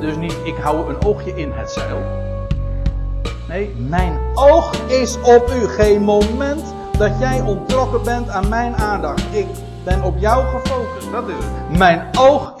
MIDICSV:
0, 0, Header, 1, 6, 480
1, 0, Start_track
1, 0, Tempo, 740741
1, 660, Time_signature, 4, 2, 24, 8
1, 8071, End_track
2, 0, Start_track
2, 0, Title_t, "Flugelhorn"
2, 0, Program_c, 0, 56
2, 0, Note_on_c, 0, 69, 86
2, 187, Note_on_c, 0, 71, 109
2, 197, Note_off_c, 0, 69, 0
2, 636, Note_on_c, 0, 72, 59
2, 646, Note_off_c, 0, 71, 0
2, 664, Note_on_c, 0, 73, 92
2, 674, Note_off_c, 0, 72, 0
2, 2102, Note_off_c, 0, 73, 0
2, 2585, Note_on_c, 0, 69, 98
2, 2828, Note_on_c, 0, 74, 94
2, 2838, Note_off_c, 0, 69, 0
2, 3308, Note_on_c, 0, 71, 108
2, 3318, Note_off_c, 0, 74, 0
2, 3786, Note_on_c, 0, 69, 85
2, 3795, Note_off_c, 0, 71, 0
2, 4232, Note_off_c, 0, 69, 0
2, 4244, Note_on_c, 0, 69, 63
2, 4273, Note_on_c, 0, 67, 91
2, 4283, Note_off_c, 0, 69, 0
2, 4992, Note_on_c, 0, 68, 81
2, 5001, Note_off_c, 0, 67, 0
2, 5311, Note_off_c, 0, 68, 0
2, 5469, Note_on_c, 0, 67, 82
2, 5870, Note_on_c, 0, 65, 75
2, 5880, Note_off_c, 0, 67, 0
2, 6187, Note_off_c, 0, 65, 0
2, 6433, Note_on_c, 0, 67, 86
2, 6537, Note_off_c, 0, 67, 0
2, 6680, Note_on_c, 0, 72, 110
2, 7124, Note_off_c, 0, 72, 0
2, 7162, Note_on_c, 0, 71, 82
2, 7228, Note_off_c, 0, 71, 0
2, 7318, Note_on_c, 0, 69, 89
2, 7401, Note_on_c, 0, 67, 87
2, 7410, Note_off_c, 0, 69, 0
2, 7639, Note_on_c, 0, 64, 76
2, 7648, Note_off_c, 0, 67, 0
2, 7793, Note_on_c, 0, 66, 85
2, 7802, Note_off_c, 0, 64, 0
2, 7880, Note_on_c, 0, 67, 101
2, 7889, Note_off_c, 0, 66, 0
2, 8071, Note_off_c, 0, 67, 0
2, 8071, End_track
3, 0, Start_track
3, 0, Title_t, "Upright piano"
3, 0, Program_c, 1, 0
3, 0, Note_on_c, 1, 55, 61
3, 0, Note_on_c, 1, 62, 59
3, 0, Note_on_c, 1, 64, 55
3, 0, Note_on_c, 1, 66, 52
3, 0, Note_on_c, 1, 71, 66
3, 625, Note_off_c, 1, 55, 0
3, 625, Note_off_c, 1, 62, 0
3, 626, Note_off_c, 1, 64, 0
3, 627, Note_off_c, 1, 66, 0
3, 628, Note_off_c, 1, 71, 0
3, 3056, Note_on_c, 1, 57, 59
3, 3058, Note_on_c, 1, 59, 59
3, 3060, Note_on_c, 1, 62, 54
3, 3062, Note_on_c, 1, 66, 62
3, 3062, Note_on_c, 1, 69, 74
3, 3248, Note_off_c, 1, 57, 0
3, 3249, Note_off_c, 1, 59, 0
3, 3251, Note_off_c, 1, 62, 0
3, 3252, Note_off_c, 1, 66, 0
3, 3252, Note_off_c, 1, 69, 0
3, 3773, Note_on_c, 1, 57, 69
3, 3776, Note_on_c, 1, 59, 64
3, 3776, Note_on_c, 1, 62, 61
3, 3778, Note_on_c, 1, 66, 60
3, 3780, Note_on_c, 1, 69, 80
3, 3967, Note_off_c, 1, 57, 0
3, 3968, Note_off_c, 1, 62, 0
3, 3969, Note_off_c, 1, 59, 0
3, 3970, Note_off_c, 1, 66, 0
3, 3970, Note_off_c, 1, 69, 0
3, 4732, Note_on_c, 1, 56, 59
3, 4734, Note_on_c, 1, 60, 57
3, 4734, Note_on_c, 1, 63, 64
3, 4738, Note_on_c, 1, 65, 59
3, 4738, Note_on_c, 1, 67, 71
3, 5039, Note_off_c, 1, 56, 0
3, 5040, Note_off_c, 1, 60, 0
3, 5040, Note_off_c, 1, 63, 0
3, 5042, Note_off_c, 1, 65, 0
3, 5042, Note_off_c, 1, 67, 0
3, 5697, Note_on_c, 1, 56, 63
3, 5698, Note_on_c, 1, 60, 59
3, 5702, Note_on_c, 1, 62, 63
3, 5703, Note_on_c, 1, 65, 54
3, 5705, Note_on_c, 1, 70, 73
3, 5889, Note_off_c, 1, 56, 0
3, 5890, Note_off_c, 1, 60, 0
3, 5892, Note_off_c, 1, 62, 0
3, 5892, Note_off_c, 1, 65, 0
3, 5893, Note_off_c, 1, 70, 0
3, 7137, Note_on_c, 1, 55, 65
3, 7141, Note_on_c, 1, 60, 59
3, 7143, Note_on_c, 1, 62, 55
3, 7144, Note_on_c, 1, 64, 54
3, 7148, Note_on_c, 1, 71, 68
3, 7505, Note_off_c, 1, 55, 0
3, 7507, Note_off_c, 1, 60, 0
3, 7507, Note_off_c, 1, 62, 0
3, 7508, Note_off_c, 1, 64, 0
3, 7510, Note_off_c, 1, 71, 0
3, 8071, End_track
4, 0, Start_track
4, 0, Title_t, "Upright bass"
4, 0, Program_c, 2, 32
4, 0, Note_on_c, 2, 31, 90
4, 159, Note_off_c, 2, 31, 0
4, 182, Note_on_c, 2, 35, 85
4, 637, Note_off_c, 2, 35, 0
4, 662, Note_on_c, 2, 37, 94
4, 1039, Note_off_c, 2, 37, 0
4, 1144, Note_on_c, 2, 31, 98
4, 1599, Note_off_c, 2, 31, 0
4, 1626, Note_on_c, 2, 30, 102
4, 2080, Note_off_c, 2, 30, 0
4, 2104, Note_on_c, 2, 34, 91
4, 2558, Note_off_c, 2, 34, 0
4, 2583, Note_on_c, 2, 35, 89
4, 2959, Note_off_c, 2, 35, 0
4, 3063, Note_on_c, 2, 38, 87
4, 3518, Note_off_c, 2, 38, 0
4, 3544, Note_on_c, 2, 40, 95
4, 3998, Note_off_c, 2, 40, 0
4, 4022, Note_on_c, 2, 38, 92
4, 4399, Note_off_c, 2, 38, 0
4, 4501, Note_on_c, 2, 29, 109
4, 4878, Note_off_c, 2, 29, 0
4, 4983, Note_on_c, 2, 32, 91
4, 5359, Note_off_c, 2, 32, 0
4, 5467, Note_on_c, 2, 34, 91
4, 5920, Note_off_c, 2, 34, 0
4, 5943, Note_on_c, 2, 34, 94
4, 6398, Note_off_c, 2, 34, 0
4, 6422, Note_on_c, 2, 36, 101
4, 6799, Note_off_c, 2, 36, 0
4, 6904, Note_on_c, 2, 40, 90
4, 7358, Note_off_c, 2, 40, 0
4, 7384, Note_on_c, 2, 35, 85
4, 7838, Note_off_c, 2, 35, 0
4, 7863, Note_on_c, 2, 31, 89
4, 8071, Note_off_c, 2, 31, 0
4, 8071, End_track
5, 0, Start_track
5, 0, Title_t, "Muted upright bass strokes"
5, 1061, Note_on_c, 9, 29, 42
5, 1126, Note_off_c, 9, 29, 0
5, 2978, Note_on_c, 9, 29, 43
5, 3043, Note_off_c, 9, 29, 0
5, 4424, Note_on_c, 9, 29, 47
5, 4488, Note_off_c, 9, 29, 0
5, 4902, Note_on_c, 9, 29, 43
5, 4967, Note_off_c, 9, 29, 0
5, 5383, Note_on_c, 9, 29, 44
5, 5448, Note_off_c, 9, 29, 0
5, 6820, Note_on_c, 9, 29, 49
5, 6884, Note_off_c, 9, 29, 0
5, 8071, End_track
6, 0, Start_track
6, 0, Title_t, "Drums"
6, 188, Note_on_c, 9, 42, 71
6, 189, Note_on_c, 9, 37, 96
6, 253, Note_off_c, 9, 37, 0
6, 253, Note_off_c, 9, 42, 0
6, 429, Note_on_c, 9, 82, 38
6, 493, Note_off_c, 9, 82, 0
6, 662, Note_on_c, 9, 36, 119
6, 727, Note_off_c, 9, 36, 0
6, 1146, Note_on_c, 9, 37, 102
6, 1211, Note_off_c, 9, 37, 0
6, 1626, Note_on_c, 9, 36, 81
6, 1691, Note_off_c, 9, 36, 0
6, 1854, Note_on_c, 9, 36, 90
6, 1918, Note_off_c, 9, 36, 0
6, 2107, Note_on_c, 9, 37, 101
6, 2172, Note_off_c, 9, 37, 0
6, 2580, Note_on_c, 9, 42, 89
6, 2582, Note_on_c, 9, 36, 112
6, 2645, Note_off_c, 9, 42, 0
6, 2647, Note_off_c, 9, 36, 0
6, 2830, Note_on_c, 9, 82, 42
6, 2895, Note_off_c, 9, 82, 0
6, 3065, Note_on_c, 9, 42, 60
6, 3066, Note_on_c, 9, 38, 102
6, 3130, Note_off_c, 9, 42, 0
6, 3131, Note_off_c, 9, 38, 0
6, 3294, Note_on_c, 9, 82, 57
6, 3359, Note_off_c, 9, 82, 0
6, 3548, Note_on_c, 9, 42, 81
6, 3613, Note_off_c, 9, 42, 0
6, 3773, Note_on_c, 9, 36, 90
6, 3784, Note_on_c, 9, 82, 57
6, 3838, Note_off_c, 9, 36, 0
6, 3849, Note_off_c, 9, 82, 0
6, 4021, Note_on_c, 9, 42, 69
6, 4022, Note_on_c, 9, 38, 102
6, 4086, Note_off_c, 9, 42, 0
6, 4087, Note_off_c, 9, 38, 0
6, 4264, Note_on_c, 9, 82, 40
6, 4329, Note_off_c, 9, 82, 0
6, 4495, Note_on_c, 9, 42, 89
6, 4500, Note_on_c, 9, 36, 126
6, 4560, Note_off_c, 9, 42, 0
6, 4565, Note_off_c, 9, 36, 0
6, 4746, Note_on_c, 9, 82, 44
6, 4811, Note_off_c, 9, 82, 0
6, 4984, Note_on_c, 9, 42, 67
6, 4985, Note_on_c, 9, 38, 118
6, 5048, Note_off_c, 9, 42, 0
6, 5050, Note_off_c, 9, 38, 0
6, 5213, Note_on_c, 9, 42, 51
6, 5213, Note_on_c, 9, 82, 56
6, 5278, Note_off_c, 9, 42, 0
6, 5278, Note_off_c, 9, 82, 0
6, 5465, Note_on_c, 9, 36, 83
6, 5466, Note_on_c, 9, 42, 89
6, 5530, Note_off_c, 9, 36, 0
6, 5531, Note_off_c, 9, 42, 0
6, 5693, Note_on_c, 9, 36, 84
6, 5701, Note_on_c, 9, 42, 60
6, 5701, Note_on_c, 9, 82, 56
6, 5757, Note_off_c, 9, 36, 0
6, 5766, Note_off_c, 9, 42, 0
6, 5766, Note_off_c, 9, 82, 0
6, 5944, Note_on_c, 9, 42, 74
6, 5945, Note_on_c, 9, 38, 104
6, 6009, Note_off_c, 9, 42, 0
6, 6010, Note_off_c, 9, 38, 0
6, 6186, Note_on_c, 9, 82, 45
6, 6251, Note_off_c, 9, 82, 0
6, 6419, Note_on_c, 9, 42, 94
6, 6421, Note_on_c, 9, 36, 117
6, 6484, Note_off_c, 9, 42, 0
6, 6486, Note_off_c, 9, 36, 0
6, 6667, Note_on_c, 9, 82, 46
6, 6731, Note_off_c, 9, 82, 0
6, 6902, Note_on_c, 9, 42, 67
6, 6903, Note_on_c, 9, 38, 98
6, 6966, Note_off_c, 9, 42, 0
6, 6968, Note_off_c, 9, 38, 0
6, 7133, Note_on_c, 9, 42, 55
6, 7133, Note_on_c, 9, 82, 52
6, 7198, Note_off_c, 9, 42, 0
6, 7198, Note_off_c, 9, 82, 0
6, 7390, Note_on_c, 9, 42, 88
6, 7455, Note_off_c, 9, 42, 0
6, 7614, Note_on_c, 9, 36, 88
6, 7626, Note_on_c, 9, 42, 55
6, 7626, Note_on_c, 9, 82, 51
6, 7679, Note_off_c, 9, 36, 0
6, 7691, Note_off_c, 9, 42, 0
6, 7691, Note_off_c, 9, 82, 0
6, 7866, Note_on_c, 9, 38, 98
6, 7866, Note_on_c, 9, 42, 69
6, 7931, Note_off_c, 9, 38, 0
6, 7931, Note_off_c, 9, 42, 0
6, 8071, End_track
0, 0, End_of_file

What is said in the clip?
dus niet, ik hou een oogje in het zeil. Nee, mijn oog is op u. Geen moment dat jij ontrokken bent aan mijn aandacht. Ik ben op jou gefocust. Dat is het. Mijn oog